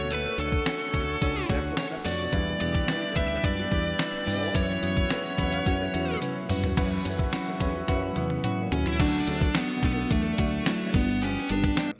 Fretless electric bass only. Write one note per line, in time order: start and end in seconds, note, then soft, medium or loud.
0.00 0.25 D2 loud
0.38 0.59 D2 loud
0.94 1.15 D2 medium
1.22 1.43 C#2 medium
1.49 1.70 D2 medium
2.05 2.26 F2 medium
2.33 2.54 E2 loud
2.61 2.82 E2 loud
3.16 3.37 D2 medium
3.44 3.65 F#2 medium
3.72 3.93 E2 medium
4.27 4.48 G2 medium
4.55 4.76 F#2 loud
4.82 5.03 F#2 medium
5.38 5.59 E2 medium
5.66 5.87 F#2 loud
5.94 6.15 E2 medium
6.50 6.71 G2 medium
6.78 6.98 F#2 loud
7.05 7.26 F#2 medium
7.60 7.81 E2 medium
7.88 8.09 F#2 loud
8.16 8.37 E2 medium
8.72 8.93 D#2 medium
9.00 9.21 D2 loud
9.27 9.48 D2 loud
9.83 10.04 B1 medium
10.11 10.32 E2 loud
10.39 10.60 D2 loud
10.94 11.36 G1 medium
11.50 11.71 G1 loud